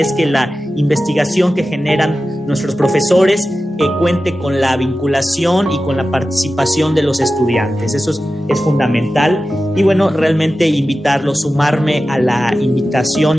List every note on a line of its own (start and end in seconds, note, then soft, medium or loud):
0.00 1.86 C#3 soft
0.00 0.23 F3 soft
0.00 0.92 G#4 soft
0.00 0.96 G#5 medium
0.34 0.84 G#3 soft
0.66 1.16 F3 soft
0.95 1.47 G#3 soft
0.95 1.86 A#4 soft
0.95 1.89 A#5 medium
1.29 1.78 F3 soft
1.59 2.09 G#3 soft
1.88 3.77 C#3 soft
1.88 2.79 G#4 soft
1.88 2.81 G#5 medium
2.22 2.71 F3 soft
2.52 3.02 G#3 soft
2.82 3.35 F3 soft
2.82 3.77 G#4 medium
2.82 3.81 G#5 medium
3.15 3.68 G#3 soft
3.49 3.81 F3 soft
3.81 5.62 F#2 medium
3.81 5.63 D#5 medium
3.81 5.66 D#6 medium
4.12 4.62 F#3 soft
4.43 4.93 C#4 soft
4.76 5.24 F#4 soft
5.06 5.55 C#4 soft
5.37 5.86 F#4 soft
5.66 7.51 F#2 medium
5.66 6.56 C#5 medium
5.66 6.59 C#6 medium
5.97 6.47 F#3 soft
6.28 6.78 C#4 soft
6.59 7.10 F#4 soft
6.59 6.89 A#4 soft
6.59 6.90 A#5 medium
6.91 7.42 C#4 soft
7.22 7.55 F#4 soft
7.22 7.53 G#4 medium
7.22 7.54 G#5 medium
7.53 9.48 G#2 medium
7.53 8.47 A#4 soft
7.53 8.51 A#5 medium
7.87 8.38 G#3 soft
8.18 8.72 D#3 soft
8.51 9.05 G#3 soft
8.51 9.15 C5 medium
8.51 9.18 C6 medium
8.85 9.39 D#3 soft
9.17 9.72 G#3 soft
9.17 9.49 G#4 soft
9.17 9.51 G#5 medium
9.50 11.50 G#2 soft
9.50 11.16 D#4 soft
9.50 11.20 D#5 soft
9.84 10.38 D#3 soft
10.19 10.73 G#3 soft
10.52 11.07 D#3 soft
10.87 11.41 G#3 soft
11.21 11.55 D#3 soft
11.55 13.34 C#3 soft
11.72 11.98 G#3 soft
11.86 12.14 F3 soft
11.86 12.52 A#4 medium
12.04 12.30 C#4 soft
12.18 12.45 G#3 soft
12.37 12.62 F3 soft
12.51 12.78 G#3 soft
12.51 13.15 G#4 medium
12.68 12.94 F3 soft
12.86 13.10 G#3 soft
13.00 13.25 C#4 soft
13.15 13.34 G#3 soft
13.15 13.34 D#5 medium